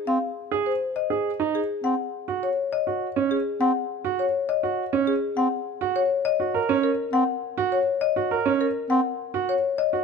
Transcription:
0.07 0.19 C4 medium
0.07 0.27 F5 medium
0.51 0.71 G#4 medium
0.66 0.85 C5 medium
0.96 1.15 D#5 medium
1.10 1.30 G#4 soft
1.40 1.59 D#4 medium
1.55 1.74 G#4 medium
1.84 1.95 C4 medium
1.84 2.03 F#5 medium
2.28 2.47 F#4 medium
2.43 2.62 C#5 medium
2.73 2.92 D#5 medium
2.87 3.06 F#4 medium
3.16 3.35 C#4 medium
3.31 3.50 G#4 medium
3.60 3.71 C4 medium
3.60 3.80 F#5 medium
4.05 4.24 F#4 medium
4.19 4.38 C#5 medium
4.49 4.68 D#5 medium
4.63 4.83 F#4 medium
4.93 5.12 C#4 medium
5.07 5.27 G#4 medium
5.37 5.48 C4 medium
5.37 5.56 F#5 medium
5.81 6.00 F#4 medium
5.96 6.15 C#5 medium
6.25 6.44 D#5 medium
6.40 6.59 F#4 medium
6.54 6.74 A#4 medium
6.69 6.88 C#4 medium
6.84 7.03 A#4 medium
7.13 7.24 C4 medium
7.13 7.32 F#5 medium
7.58 7.77 F#4 medium
7.72 7.91 C#5 medium
8.01 8.21 D#5 medium
8.16 8.35 F#4 medium
8.31 8.50 A#4 medium
8.46 8.65 C#4 medium
8.61 8.80 A#4 medium
8.90 9.01 C4 medium
8.90 9.09 F#5 medium
9.34 9.53 F#4 medium
9.49 9.68 C#5 medium
9.78 9.97 D#5 medium
9.93 10.04 F#4 medium

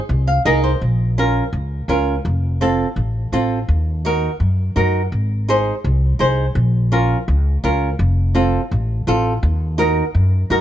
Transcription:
0.09 0.38 C2 loud
0.27 0.44 F5 medium
0.45 0.74 C2 medium
0.45 0.71 D#4 medium
0.45 0.71 G#4 medium
0.45 0.71 A#4 loud
0.45 0.62 D#5 medium
0.64 0.80 C5 medium
0.81 1.39 A#1 medium
1.18 1.43 C#4 medium
1.18 1.43 F4 medium
1.18 1.43 A#4 medium
1.53 1.82 C#2 loud
1.88 2.17 C#2 medium
1.88 2.14 C#4 medium
1.88 2.14 F4 medium
1.88 2.14 A#4 medium
2.25 2.82 F1 loud
2.61 2.86 C4 medium
2.61 2.86 F4 medium
2.61 2.87 A4 medium
2.96 3.25 A1 medium
3.32 3.61 A1 medium
3.32 3.58 C4 medium
3.32 3.58 F4 medium
3.32 3.58 A4 medium
3.68 4.26 D#2 loud
4.05 4.30 D#4 medium
4.05 4.30 F#4 medium
4.05 4.30 A#4 medium
4.40 4.69 F#2 medium
4.76 5.05 F#2 medium
4.76 5.01 D#4 medium
4.76 5.01 F#4 medium
4.76 5.02 A#4 medium
5.12 5.69 G#1 loud
5.49 5.73 D#4 medium
5.49 5.73 G#4 medium
5.49 5.74 C5 medium
5.84 6.13 C2 loud
6.19 6.49 C2 medium
6.19 6.45 D#4 medium
6.19 6.45 G#4 medium
6.19 6.45 C5 loud
6.55 7.13 A#1 loud
6.92 7.17 C#4 medium
6.92 7.17 F4 medium
6.92 7.17 A#4 medium
7.28 7.56 C#2 medium
7.64 7.92 C#2 loud
7.64 7.89 C#4 medium
7.64 7.89 F4 medium
7.64 7.89 A#4 medium
7.99 8.57 F1 loud
8.35 8.60 C4 medium
8.35 8.60 F4 medium
8.35 8.60 A4 medium
8.71 9.00 A1 medium
9.07 9.36 A1 medium
9.07 9.32 C4 medium
9.07 9.32 F4 medium
9.07 9.32 A4 loud
9.43 10.00 D#2 loud
9.78 10.04 D#4 medium
9.78 10.04 F#4 medium
9.78 10.04 A#4 loud
10.15 10.43 F#2 medium
10.50 10.61 F#2 medium
10.50 10.61 D#4 medium
10.50 10.61 F#4 medium
10.50 10.61 A#4 medium

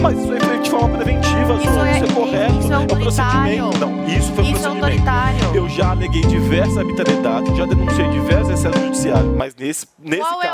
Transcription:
0.00 0.11 F1 loud
0.00 2.87 A3 medium
0.00 0.37 C4 medium
0.00 2.87 E4 medium
0.00 2.87 G4 medium
0.00 0.42 C5 medium
0.00 2.87 C5 medium
0.00 2.86 E5 medium
0.00 2.87 G5 medium
0.00 high conga medium
0.24 muted fingered electric bass stroke medium
0.40 1.21 D4 medium
0.40 1.22 D5 loud
0.40 snare loud
0.40 closed hi-hat medium
0.40 muted conga soft
0.66 muted conga soft
0.79 muted fingered electric bass stroke soft
0.79 kick medium
0.79 closed hi-hat medium
0.79 high conga medium
0.79 low conga medium
1.06 1.54 E1 medium
1.06 kick medium
1.06 low conga medium
1.23 1.64 D4 medium
1.23 1.67 D5 loud
1.23 closed hi-hat medium
1.48 muted conga soft
1.64 1.99 E1 medium
1.64 2.52 C5 loud
1.64 kick medium
1.64 closed hi-hat medium
1.68 2.46 C4 medium
1.90 high conga medium
2.06 snare loud
2.06 closed hi-hat medium
2.06 muted conga soft
2.32 muted conga soft
2.32 high conga medium
2.48 2.83 F1 loud
2.48 4.96 G#3 medium
2.48 4.95 G#4 medium
2.48 kick medium
2.48 snare soft
2.48 closed hi-hat medium
2.48 high conga medium
2.48 low conga medium
2.89 3.45 G#1 loud
2.89 6.20 G#4 medium
2.89 6.20 D5 medium
2.89 6.20 F#5 medium
2.89 9.40 C6 medium
2.89 closed hi-hat loud
2.89 muted conga soft
3.16 muted conga soft
3.31 6.20 F#3 medium
3.31 6.20 C4 soft
3.31 6.21 D4 medium
3.31 closed hi-hat medium
3.31 high conga medium
3.58 muted fingered electric bass stroke soft
3.72 snare loud
3.72 closed hi-hat medium
3.72 muted conga soft
3.99 muted conga soft
4.12 kick medium
4.12 open hi-hat soft
4.16 muted fingered electric bass stroke soft
4.16 high conga medium
4.16 low conga medium
4.39 4.54 G#1 medium
4.39 kick medium
4.39 low conga medium
4.56 closed hi-hat medium
4.82 4.96 F1 loud
4.82 muted conga soft
4.97 5.18 F#1 medium
4.97 kick medium
4.97 closed hi-hat medium
5.23 5.42 G#1 medium
5.23 snare soft
5.23 high conga medium
5.39 5.61 A#1 medium
5.39 snare loud
5.39 closed hi-hat medium
5.66 muted conga soft
5.66 high conga medium
5.82 6.02 G#1 loud
5.82 kick medium
5.82 snare soft
5.82 closed hi-hat medium
5.82 high conga medium
5.82 low conga medium
6.08 6.21 A#1 medium
6.22 6.77 G1 loud
6.22 9.40 F3 medium
6.22 9.40 G3 medium
6.22 7.04 A3 medium
6.22 9.16 A#3 soft
6.22 7.07 C4 medium
6.22 7.10 A4 medium
6.22 9.40 C5 medium
6.22 9.40 A5 medium
6.22 kick loud
6.22 closed hi-hat loud
6.22 muted conga soft
6.65 closed hi-hat medium
6.65 high conga medium
6.91 muted fingered electric bass stroke soft
7.05 7.87 C4 medium
7.05 7.92 C5 medium
7.05 snare loud
7.05 closed hi-hat medium
7.05 muted conga soft
7.32 muted conga soft
7.46 muted fingered electric bass stroke soft
7.46 kick medium
7.46 closed hi-hat medium
7.46 high conga medium
7.46 low conga medium
7.72 8.21 F1 medium
7.72 kick loud
7.72 low conga medium
7.88 8.70 D4 medium
7.88 8.75 D5 loud
7.88 closed hi-hat medium
7.88 muted conga soft
8.16 muted conga soft
8.31 8.66 F1 medium
8.31 kick medium
8.31 closed hi-hat medium
8.57 high conga medium
8.72 9.13 C4 medium
8.72 9.16 C5 medium
8.72 snare loud
8.72 closed hi-hat medium
8.72 muted conga soft
8.99 muted conga soft
8.99 high conga medium
9.14 9.40 C2 medium
9.14 9.40 A#3 medium
9.14 9.40 A#4 medium
9.14 kick loud
9.14 snare soft
9.14 closed hi-hat medium
9.14 high conga medium
9.14 low conga medium

